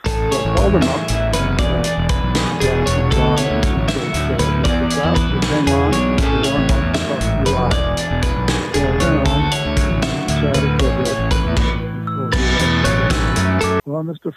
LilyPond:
<<
  \new Staff \with { instrumentName = "Glockenspiel" } { \time 6/8 \key a \major \tempo 4. = 78 r2. | r2. | r2. | r2. |
r2. | r2. | r2. | r2 r8 e'''8 |
a'''4 fis'''8 e'''4 d'''8 | }
  \new Staff \with { instrumentName = "Clean electric guitar" } { \time 6/8 \key a \major a'8 cis''4 e''4 b'8 | d''4 b'4 gis'8 cis''8 | a'8 cis''4 e''4 b'8 | d''4 b'4 gis'8 cis''8 |
a'8 cis''4 e''4 b'8 | d''4 b'4 gis'8 cis''8 | a'8 cis''4 e''4 b'8 | cis''4 b'4 r4 |
b'4 cis''8 b'4 a'8 | }
  \new Staff \with { instrumentName = "Clean electric guitar" } { \time 6/8 \key a \major << { gis'8 e'4 gis'8 e'8 cis'8 | gis'8 d'4 gis'8 d'8 b8 | fis'8 e'4 e'16 fis'16 e'8 cis'8 | gis'8 cis'16 e'8. gis'8 e'8 d'8 |
<e cis' e' gis'>8 e'2~ e'8 | gis'8 d'4 gis'8 d'8 b8 | e'16 fis'16 e'4 fis'8 e'8 cis'8 | gis'8 e'4 r4. |
cis'8 a4 cis'8 a8 cis'8 | } \\ { a,4 e4 e,4 | e,4 e4 b,4 | d4 fis4 a,4 | e,4 e4 b,4 |
a,4 e8 a,8 gis,8 fis,8 | e,4 e4 b,4 | d4 fis4 a,4 | a,4 e2 |
b,4 fis4 fis,4 | } >> }
  \new Staff \with { instrumentName = "Fingered electric bass" } { \clef bass \time 6/8 \key a \major a,,8 r16 a,,8 e,8 r16 a,,8 fis,,8 | e,,8 r16 e,,8 b,,8 r16 e,,8 e,,8 | d,8 r16 d,8 a,,8 r16 d,8 d,8 | e,8 r16 e,8 b,,8 r16 e,8 b,,8 |
a,,8 r16 a,,8 e,8 r16 a,,8 f,,8 | e,,8 r16 e,,8 b,,8 r16 e,,8 cis,8 | d,8 r16 d,8 a,,8 r16 d,8 d,8 | a,,8 r16 a,,8 e,16 r4. |
b,,8 e,8 a,,8 a,,8 fis,8 fis,8 | }
  \new DrumStaff \with { instrumentName = "Drums" } \drummode { \time 6/8 <hh bd>8 hh8 <hh bd>8 <hh sn>8 hh8 hh8 | <hh bd>8 hh8 <hh bd>8 <hh sn>8 hh8 hh8 | <hh bd>8 hh8 <hh bd>8 <hh sn>8 hh8 hh8 | <hh bd>8 hh8 <hh bd>8 <hh sn>8 hh8 hh8 |
<hh bd>8 hh8 <hh bd>8 <hh sn>8 hh8 hh8 | <hh bd>8 hh8 <hh bd>8 <hh sn>8 hh8 hh8 | <hh bd>8 hh8 <hh bd>8 <hh sn>8 hh8 hh8 | <hh bd>8 hh8 <hh bd>8 <cymc bd>4. |
<cymc bd>8 hh8 hh8 <hh bd sn>8 hh8 hh8 | }
>>